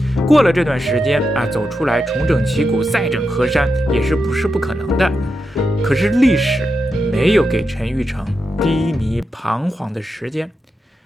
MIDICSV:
0, 0, Header, 1, 5, 480
1, 0, Start_track
1, 0, Key_signature, -4, "major"
1, 0, Tempo, 674157
1, 121, Time_signature, 4, 2, 24, 8
1, 6569, End_track
2, 0, Start_track
2, 0, Title_t, "Pan flute"
2, 0, Program_c, 0, 75
2, 612, Note_on_c, 0, 75, 90
2, 855, Note_on_c, 0, 73, 81
2, 866, Note_off_c, 0, 75, 0
2, 996, Note_on_c, 0, 72, 77
2, 1007, Note_off_c, 0, 73, 0
2, 1328, Note_off_c, 0, 72, 0
2, 1332, Note_on_c, 0, 75, 90
2, 1459, Note_off_c, 0, 75, 0
2, 1477, Note_on_c, 0, 72, 98
2, 1813, Note_on_c, 0, 70, 95
2, 1824, Note_off_c, 0, 72, 0
2, 2432, Note_on_c, 0, 72, 75
2, 2442, Note_off_c, 0, 70, 0
2, 2765, Note_off_c, 0, 72, 0
2, 2769, Note_on_c, 0, 67, 61
2, 3696, Note_off_c, 0, 67, 0
2, 3969, Note_on_c, 0, 68, 75
2, 4108, Note_on_c, 0, 70, 79
2, 4119, Note_off_c, 0, 68, 0
2, 4204, Note_off_c, 0, 70, 0
2, 4209, Note_on_c, 0, 72, 87
2, 4428, Note_off_c, 0, 72, 0
2, 4451, Note_on_c, 0, 73, 91
2, 4589, Note_on_c, 0, 75, 92
2, 4600, Note_off_c, 0, 73, 0
2, 4684, Note_off_c, 0, 75, 0
2, 4688, Note_on_c, 0, 72, 75
2, 4908, Note_off_c, 0, 72, 0
2, 4930, Note_on_c, 0, 70, 79
2, 5074, Note_on_c, 0, 67, 74
2, 5085, Note_off_c, 0, 70, 0
2, 5167, Note_off_c, 0, 67, 0
2, 5171, Note_on_c, 0, 72, 83
2, 5390, Note_off_c, 0, 72, 0
2, 6569, End_track
3, 0, Start_track
3, 0, Title_t, "Upright piano"
3, 0, Program_c, 1, 0
3, 110, Note_on_c, 1, 55, 57
3, 115, Note_on_c, 1, 60, 68
3, 121, Note_on_c, 1, 63, 64
3, 126, Note_on_c, 1, 65, 66
3, 131, Note_on_c, 1, 67, 76
3, 157, Note_on_c, 1, 56, 70
3, 170, Note_off_c, 1, 55, 0
3, 799, Note_off_c, 1, 60, 0
3, 802, Note_off_c, 1, 63, 0
3, 804, Note_off_c, 1, 65, 0
3, 807, Note_off_c, 1, 67, 0
3, 818, Note_off_c, 1, 56, 0
3, 828, Note_on_c, 1, 56, 70
3, 835, Note_on_c, 1, 60, 62
3, 840, Note_on_c, 1, 63, 59
3, 845, Note_on_c, 1, 65, 57
3, 849, Note_on_c, 1, 70, 77
3, 1188, Note_off_c, 1, 56, 0
3, 1191, Note_off_c, 1, 60, 0
3, 1194, Note_off_c, 1, 63, 0
3, 1197, Note_off_c, 1, 65, 0
3, 1199, Note_off_c, 1, 70, 0
3, 2750, Note_on_c, 1, 55, 69
3, 2757, Note_on_c, 1, 61, 62
3, 2762, Note_on_c, 1, 63, 65
3, 2768, Note_on_c, 1, 65, 59
3, 2773, Note_on_c, 1, 70, 74
3, 2937, Note_off_c, 1, 55, 0
3, 2940, Note_off_c, 1, 61, 0
3, 2943, Note_off_c, 1, 63, 0
3, 2946, Note_off_c, 1, 65, 0
3, 2948, Note_off_c, 1, 70, 0
3, 3476, Note_on_c, 1, 55, 80
3, 3480, Note_on_c, 1, 61, 71
3, 3485, Note_on_c, 1, 63, 65
3, 3491, Note_on_c, 1, 65, 65
3, 3495, Note_on_c, 1, 70, 82
3, 3832, Note_off_c, 1, 55, 0
3, 3834, Note_off_c, 1, 61, 0
3, 3837, Note_off_c, 1, 63, 0
3, 3839, Note_off_c, 1, 65, 0
3, 3842, Note_off_c, 1, 70, 0
3, 3955, Note_on_c, 1, 56, 69
3, 3961, Note_on_c, 1, 60, 58
3, 3965, Note_on_c, 1, 63, 63
3, 3970, Note_on_c, 1, 67, 63
3, 3975, Note_on_c, 1, 70, 79
3, 4139, Note_off_c, 1, 56, 0
3, 4142, Note_off_c, 1, 60, 0
3, 4144, Note_off_c, 1, 63, 0
3, 4147, Note_off_c, 1, 67, 0
3, 4149, Note_off_c, 1, 70, 0
3, 6112, Note_on_c, 1, 58, 80
3, 6116, Note_on_c, 1, 61, 78
3, 6121, Note_on_c, 1, 65, 70
3, 6127, Note_on_c, 1, 67, 68
3, 6131, Note_on_c, 1, 70, 91
3, 6298, Note_off_c, 1, 58, 0
3, 6300, Note_off_c, 1, 61, 0
3, 6302, Note_off_c, 1, 65, 0
3, 6305, Note_off_c, 1, 67, 0
3, 6307, Note_off_c, 1, 70, 0
3, 6569, End_track
4, 0, Start_track
4, 0, Title_t, "Upright bass"
4, 0, Program_c, 2, 32
4, 0, Note_on_c, 2, 36, 91
4, 110, Note_off_c, 2, 36, 0
4, 125, Note_on_c, 2, 29, 99
4, 579, Note_off_c, 2, 29, 0
4, 607, Note_on_c, 2, 32, 79
4, 1086, Note_off_c, 2, 32, 0
4, 1086, Note_on_c, 2, 34, 92
4, 1539, Note_off_c, 2, 34, 0
4, 1565, Note_on_c, 2, 36, 93
4, 1791, Note_off_c, 2, 36, 0
4, 1803, Note_on_c, 2, 33, 97
4, 2030, Note_off_c, 2, 33, 0
4, 2045, Note_on_c, 2, 34, 103
4, 2499, Note_off_c, 2, 34, 0
4, 2526, Note_on_c, 2, 36, 89
4, 3007, Note_off_c, 2, 36, 0
4, 3007, Note_on_c, 2, 39, 88
4, 3460, Note_off_c, 2, 39, 0
4, 3486, Note_on_c, 2, 37, 93
4, 3711, Note_off_c, 2, 37, 0
4, 3723, Note_on_c, 2, 31, 78
4, 3950, Note_off_c, 2, 31, 0
4, 3963, Note_on_c, 2, 32, 89
4, 4325, Note_off_c, 2, 32, 0
4, 4444, Note_on_c, 2, 36, 82
4, 4898, Note_off_c, 2, 36, 0
4, 4923, Note_on_c, 2, 34, 93
4, 5378, Note_off_c, 2, 34, 0
4, 5403, Note_on_c, 2, 30, 80
4, 5858, Note_off_c, 2, 30, 0
4, 5885, Note_on_c, 2, 31, 90
4, 6246, Note_off_c, 2, 31, 0
4, 6362, Note_on_c, 2, 29, 92
4, 6569, Note_off_c, 2, 29, 0
4, 6569, End_track
5, 0, Start_track
5, 0, Title_t, "Muted upright bass strokes"
5, 4347, Note_on_c, 9, 29, 49
5, 4418, Note_off_c, 9, 29, 0
5, 6266, Note_on_c, 9, 29, 46
5, 6337, Note_off_c, 9, 29, 0
5, 6569, End_track
0, 0, End_of_file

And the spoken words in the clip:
过了这段时间啊，走出来重整旗鼓，再整河山，也是不是不可能的。可是历史。没有给陈玉成低迷彷徨的时间。